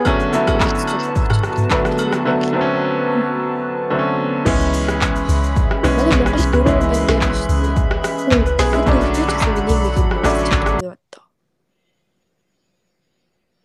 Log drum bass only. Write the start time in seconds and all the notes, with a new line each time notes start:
4.46 C#2
5.29 C#2
5.84 B1
6.11 B1
6.39 B1
6.53 C#2
6.66 C#2
7.08 B1
7.49 C#2
8.31 C#2
8.59 B1
8.87 B1
9.69 B1
10.24 A1
10.52 A1